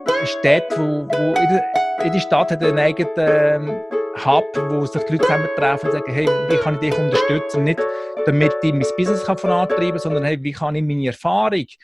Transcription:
0.06 ukulele E4 G#4 B4 E5, resonator guitar played with a steel bar C#5
0.46 ukulele E4 G#4 E5
0.53 resonator guitar played with a steel bar B4
0.70 ukulele E4 G#4 B4 E5
1.10 ukulele E4 G#4 E5, resonator guitar played with a steel bar B4
1.34 ukulele E4 G#4 B4 E5, resonator guitar played with a steel bar F#5
1.74 ukulele E4 G#4 E5, resonator guitar played with a steel bar F#5
1.98 ukulele E4 G#4 B4 E5, resonator guitar played with a steel bar E5
2.38 ukulele E4 G#4 E5
2.63 ukulele E4 G#4 A4 C#5
3.02 ukulele E4 G#4 A4
3.26 ukulele E4 G#4 A4 C#5
3.67 ukulele E4 G#4 A4
3.91 ukulele E4 G#4 A4 C#5
4.31 ukulele E4 G#4 A4
4.55 ukulele E4 G#4 A4 C#5
4.96 ukulele E4 G#4 A4
5.19 ukulele E4 G#4 A4 C#5, resonator guitar played with a steel bar C#5
5.60 ukulele E4 G#4 A4
5.84 ukulele E4 G#4 A4 C#5
6.24 ukulele E4 G#4 A4, resonator guitar played with a steel bar B4
6.49 ukulele E4 A4 C#5, resonator guitar played with a steel bar A4
6.89 ukulele E4 G#4 A4, resonator guitar played with a steel bar B4
7.12 ukulele E4 G#4 A4 C#5, resonator guitar played with a steel bar C#5
7.53 ukulele E4 G#4 A4
7.77 ukulele F#4 A4 C#5 D5
8.17 ukulele F#4 A4 D5
8.41 ukulele F#4 A4 C#5 D5
8.81 ukulele F#4 A4 D5
9.06 ukulele F#4 A4 C#5 D5
9.46 ukulele F#4 A4 D5
9.69 ukulele F#4 A4 C#5 D5
10.10 ukulele F#4 A4 D5

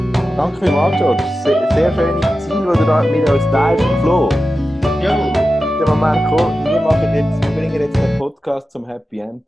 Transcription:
Already playing: fingered electric bass B1, steel-string acoustic guitar E3 G3 B3 F#4
0.14 steel-string acoustic guitar E3 G3 B3 F#4, cajon bass, cajon slap
0.40 steel-string acoustic guitar E3 G3 B3 F#4, cajon slap
0.66 steel-string acoustic guitar G2 D3 G3 B3 D4 G4, fingered electric bass G2, clean electric guitar D5, cajon bass, cajon slap
0.92 steel-string acoustic guitar G3 B3 D4 G4, clean electric guitar F#5, cajon slap
1.18 steel-string acoustic guitar G3 B3 D4 G4, cajon bass, cajon slap
1.45 steel-string acoustic guitar G3 B3 D4 G4, clean electric guitar E5, cajon slap
1.58 cajon slap
1.70 fingered electric bass D2, steel-string acoustic guitar G2 D3 G3 B3 D4 G4, cajon bass, cajon slap
1.87 clean electric guitar D5
1.96 steel-string acoustic guitar G3 B3 D4 G4, clean electric guitar D5, cajon slap
2.22 steel-string acoustic guitar G3 B3 D4 G4, clean electric guitar E5, cajon bass, cajon slap
2.48 steel-string acoustic guitar G3 B3 D4 G4, clean electric guitar D5, cajon slap
2.74 steel-string acoustic guitar A2 E3 B3 C#4 E4, fingered electric bass A2, clean electric guitar C#5, cajon bass, cajon slap
2.99 steel-string acoustic guitar B3 C#4 E4, clean electric guitar B4, cajon slap
3.26 fingered electric bass A1, steel-string acoustic guitar E3 B3 C#4 E4, clean electric guitar C#5, cajon bass, cajon slap
3.52 steel-string acoustic guitar B3 C#4 E4, clean electric guitar A4, cajon slap
3.66 cajon slap
3.78 fingered electric bass B1, steel-string acoustic guitar A2 E3 B3 C#4 E4, clean electric guitar C#5, cajon bass, cajon slap
4.04 steel-string acoustic guitar B3 C#4 E4, cajon slap
4.30 fingered electric bass C#2, steel-string acoustic guitar E3 B3 C#4 E4, cajon bass, cajon slap
4.56 steel-string acoustic guitar B3 C#4 E4, cajon slap
4.82 fingered electric bass D2, steel-string acoustic guitar D3 A3 D4 F#4, clean electric guitar D5, cajon bass, cajon slap
5.08 steel-string acoustic guitar A3 D4 F#4, clean electric guitar F#5, cajon slap
5.34 steel-string acoustic guitar D3 A3 D4 F#4, clean electric guitar E5, cajon bass, cajon slap
5.60 steel-string acoustic guitar A3 D4 F#4, clean electric guitar D5, cajon slap
5.86 fingered electric bass A1, steel-string acoustic guitar D3 A3 D4 F#4, cajon bass, cajon slap
6.00 cajon slap
6.12 steel-string acoustic guitar A3 D4 F#4, clean electric guitar F#5, cajon slap
6.38 steel-string acoustic guitar D3 A3 D4 F#4, cajon bass, cajon slap
6.64 steel-string acoustic guitar A3 D4 F#4, clean electric guitar E5, cajon slap
6.90 fingered electric bass A1, steel-string acoustic guitar A2 E3 A3 C#4 A4, cajon bass, cajon slap
7.16 steel-string acoustic guitar A3 C#4 A4, cajon slap
7.35 clean electric guitar D5
7.42 steel-string acoustic guitar E3 A3 C#4 A4, cajon bass, cajon slap
7.69 steel-string acoustic guitar A3 C#4 A4, cajon slap
7.94 fingered electric bass B1, steel-string acoustic guitar A2 E3 A3 C#4 A4, cajon bass, cajon slap

